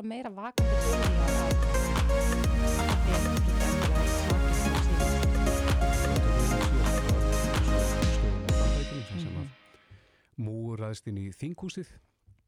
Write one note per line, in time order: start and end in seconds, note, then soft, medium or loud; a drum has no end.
0.58 0.90 A#1 loud
0.58 2.42 C#3 medium
0.58 0.90 F3 medium
0.58 2.42 F3 medium
0.58 0.90 A#3 medium
0.58 4.26 A#3 medium
0.58 0.90 C#4 medium
0.58 0.90 A#4 medium
0.58 0.90 C#5 loud
0.58 0.90 C#5 medium
0.58 kick loud
0.58 closed hi-hat medium
0.81 open hi-hat loud
0.93 1.25 A#1 loud
0.93 1.25 F3 medium
0.93 1.25 A#3 medium
0.93 1.25 C#4 medium
0.93 1.25 A#4 medium
0.93 1.25 D#5 loud
0.93 closed hi-hat medium
1.04 kick loud
1.04 clap loud
1.04 closed hi-hat medium
1.27 1.72 A#1 loud
1.27 1.71 F3 medium
1.27 1.71 A#3 medium
1.27 1.71 C#4 medium
1.27 1.71 A#4 medium
1.27 1.71 C#5 medium
1.27 open hi-hat loud
1.39 closed hi-hat medium
1.51 kick loud
1.51 closed hi-hat medium
1.62 cross-stick medium
1.62 closed hi-hat soft
1.74 2.07 A#1 loud
1.74 2.06 F3 medium
1.74 2.06 A#3 medium
1.74 2.06 C#4 medium
1.74 2.06 A#4 medium
1.74 2.06 C5 medium
1.74 open hi-hat loud
1.86 closed hi-hat medium
1.97 kick loud
1.97 clap loud
1.97 closed hi-hat medium
2.09 2.42 A#1 loud
2.09 2.41 F3 loud
2.09 2.41 A#3 medium
2.09 2.41 C#4 medium
2.09 2.41 A#4 medium
2.09 2.41 C#5 loud
2.09 closed hi-hat soft
2.21 open hi-hat loud
2.32 cross-stick medium
2.32 closed hi-hat medium
2.44 2.77 D#2 loud
2.44 4.28 D#3 medium
2.44 2.76 G3 medium
2.44 4.28 G3 medium
2.44 2.76 A#3 medium
2.44 2.76 D#4 medium
2.44 2.76 A#4 medium
2.44 2.76 D#5 loud
2.44 2.76 D#5 medium
2.44 kick loud
2.44 closed hi-hat medium
2.67 open hi-hat loud
2.79 3.11 D#2 medium
2.79 3.11 G3 medium
2.79 3.11 A#3 medium
2.79 3.11 D#4 medium
2.79 3.11 A#4 medium
2.79 3.11 F5 loud
2.79 closed hi-hat medium
2.90 kick loud
2.90 clap loud
2.90 closed hi-hat medium
3.14 3.58 D#2 loud
3.14 3.57 G3 medium
3.14 3.57 A#3 medium
3.14 3.57 D#4 medium
3.14 3.57 A#4 medium
3.14 3.57 D#5 medium
3.14 clap medium
3.14 open hi-hat loud
3.25 cross-stick medium
3.25 closed hi-hat medium
3.37 kick loud
3.37 closed hi-hat medium
3.49 closed hi-hat soft
3.60 3.93 D#2 loud
3.60 3.92 G3 medium
3.60 3.92 A#3 medium
3.60 3.92 D#4 medium
3.60 3.92 A#4 medium
3.60 3.92 C#5 medium
3.60 open hi-hat loud
3.72 closed hi-hat medium
3.83 kick loud
3.83 clap loud
3.83 closed hi-hat medium
3.95 4.28 D#2 loud
3.95 4.27 G3 loud
3.95 4.27 A#3 medium
3.95 4.27 D#4 medium
3.95 4.27 A#4 medium
3.95 4.27 D#5 loud
3.95 closed hi-hat soft
4.07 open hi-hat loud
4.18 closed hi-hat medium
4.29 4.63 C#2 loud
4.29 4.42 C#3 medium
4.29 6.14 C#3 medium
4.29 6.14 F3 medium
4.29 4.42 G#3 medium
4.29 7.98 G#3 medium
4.29 4.62 G#3 medium
4.29 4.62 C#4 medium
4.29 4.42 C#4 medium
4.29 4.62 F4 medium
4.29 4.43 F4 medium
4.29 4.62 C#5 medium
4.29 4.43 C#5 loud
4.29 4.62 F5 medium
4.29 kick loud
4.29 closed hi-hat medium
4.53 open hi-hat loud
4.64 4.97 C#2 loud
4.64 4.77 C#3 medium
4.64 4.77 G#3 medium
4.64 4.97 G#3 medium
4.64 4.97 C#4 medium
4.64 4.77 C#4 medium
4.64 4.97 F4 medium
4.64 4.78 F4 medium
4.64 4.97 C#5 medium
4.64 4.78 C#5 loud
4.64 4.97 G#5 loud
4.64 closed hi-hat medium
4.76 kick loud
4.76 clap loud
4.76 closed hi-hat medium
4.99 5.44 C#2 loud
4.99 5.12 C#3 medium
4.99 5.12 G#3 medium
4.99 5.44 G#3 medium
4.99 5.44 C#4 medium
4.99 5.12 C#4 medium
4.99 5.44 F4 medium
4.99 5.12 F4 medium
4.99 5.44 C#5 medium
4.99 5.13 C#5 medium
4.99 5.43 F5 medium
4.99 5.44 F5 medium
4.99 open hi-hat loud
5.11 closed hi-hat medium
5.22 5.43 C#3 medium
5.22 5.43 G#3 medium
5.22 5.44 C#4 medium
5.22 5.44 F4 medium
5.22 5.44 C#5 medium
5.22 kick loud
5.22 closed hi-hat medium
5.35 cross-stick medium
5.35 closed hi-hat soft
5.46 5.79 C#2 medium
5.46 5.66 C#3 medium
5.46 5.66 G#3 medium
5.46 5.78 G#3 medium
5.46 5.66 C#4 medium
5.46 5.78 C#4 medium
5.46 5.78 F4 medium
5.46 5.66 F4 medium
5.46 5.78 C#5 medium
5.46 5.67 C#5 loud
5.46 5.78 D#5 medium
5.46 open hi-hat loud
5.58 closed hi-hat medium
5.69 kick loud
5.69 clap loud
5.69 closed hi-hat medium
5.81 6.14 C#2 loud
5.81 6.13 C#3 medium
5.81 6.13 G#3 medium
5.81 6.13 C#4 medium
5.81 6.13 F4 medium
5.81 6.13 C#5 medium
5.81 6.14 C#5 loud
5.81 6.13 F5 loud
5.81 closed hi-hat soft
5.93 open hi-hat loud
6.05 cross-stick medium
6.05 closed hi-hat medium
6.15 6.49 G#1 loud
6.15 6.28 G#2 medium
6.15 8.00 C3 medium
6.15 8.00 D#3 medium
6.15 6.28 G#3 medium
6.15 6.48 G#3 medium
6.15 6.29 C4 medium
6.15 6.48 C4 medium
6.15 6.48 D#4 medium
6.15 6.29 D#4 medium
6.15 6.48 C5 medium
6.15 6.29 C5 loud
6.15 6.48 D#5 medium
6.15 kick loud
6.15 closed hi-hat medium
6.39 open hi-hat loud
6.50 6.83 G#1 loud
6.50 6.63 G#2 medium
6.50 6.63 G#3 medium
6.50 6.83 G#3 medium
6.50 6.83 C4 medium
6.50 6.64 C4 medium
6.50 6.83 D#4 medium
6.50 6.64 D#4 medium
6.50 6.83 C5 medium
6.50 6.64 C5 loud
6.50 6.83 F5 loud
6.50 closed hi-hat medium
6.63 kick loud
6.63 clap loud
6.63 closed hi-hat medium
6.85 7.30 G#1 medium
6.85 6.98 G#2 medium
6.85 6.98 G#3 medium
6.85 7.30 G#3 medium
6.85 7.30 C4 medium
6.85 6.98 C4 medium
6.85 7.30 D#4 medium
6.85 6.99 D#4 medium
6.85 7.30 C5 medium
6.85 6.99 C5 medium
6.85 7.30 D#5 medium
6.85 clap medium
6.85 open hi-hat loud
6.98 cross-stick medium
6.98 closed hi-hat medium
7.09 7.29 G#2 medium
7.09 7.29 G#3 medium
7.09 7.30 C4 medium
7.09 7.30 D#4 medium
7.09 7.30 C5 medium
7.09 kick loud
7.09 closed hi-hat medium
7.21 closed hi-hat soft
7.32 7.65 G#1 loud
7.32 7.64 G#3 medium
7.32 7.64 C4 medium
7.32 7.64 D#4 medium
7.32 7.64 C5 medium
7.32 7.64 D#5 loud
7.32 7.65 D#5 medium
7.32 open hi-hat loud
7.44 7.64 G#2 medium
7.44 7.64 G#3 medium
7.44 7.64 C4 medium
7.44 7.64 D#4 medium
7.44 7.64 C5 loud
7.44 closed hi-hat medium
7.56 kick loud
7.56 clap loud
7.56 closed hi-hat medium
7.67 8.00 G#1 loud
7.67 7.76 G#2 loud
7.67 7.76 G#3 medium
7.67 7.99 G#3 loud
7.67 7.99 C4 medium
7.67 7.76 C4 medium
7.67 7.99 D#4 medium
7.67 7.76 D#4 medium
7.67 7.99 C5 medium
7.67 7.76 C5 loud
7.67 7.99 D#5 loud
7.67 closed hi-hat soft
7.78 7.99 G#2 medium
7.78 7.99 G#3 medium
7.78 7.99 C4 medium
7.78 8.00 D#4 medium
7.78 8.00 C5 loud
7.78 open hi-hat loud
7.91 closed hi-hat medium
8.00 8.15 G#1 loud
8.00 8.24 C3 medium
8.00 8.24 D#3 medium
8.00 8.14 G#3 medium
8.00 8.24 G#3 medium
8.00 8.15 G#3 medium
8.00 8.15 C4 medium
8.00 8.15 D#4 medium
8.00 8.15 C5 medium
8.00 8.16 C5 loud
8.00 8.15 D#5 medium
8.00 8.15 D#5 loud
8.00 kick loud
8.00 snare medium
8.47 8.70 G#1 loud
8.47 8.65 G#3 medium
8.47 8.66 G#3 medium
8.47 8.66 C4 medium
8.47 8.66 D#4 medium
8.47 8.66 C5 medium
8.47 8.67 C5 medium
8.47 8.66 D#5 loud
8.47 kick loud
8.47 crash medium